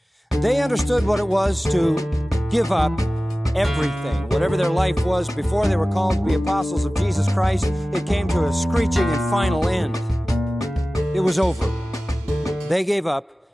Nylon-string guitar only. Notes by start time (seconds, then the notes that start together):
0.31 D3
0.98 A2
1.65 D3
1.83 D3
2.32 A2
2.77 E3
2.98 A2
3.64 C#3
4.31 D3
4.49 D3
4.97 A2
5.42 A2
5.63 G2
6.30 D3
6.96 G2
7.15 G2
7.63 D3
8.08 F2
8.29 E2
8.96 A#2
9.62 A2
9.80 A2
10.29 A#2
10.61 C#3
10.95 D3
11.62 A2
12.28 D3
12.46 D3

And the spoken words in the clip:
They understood what it was to give up everything. Whatever their life was before they were called to be apostles of Jesus Christ, it came to a screeching and final end. It was over. They gave up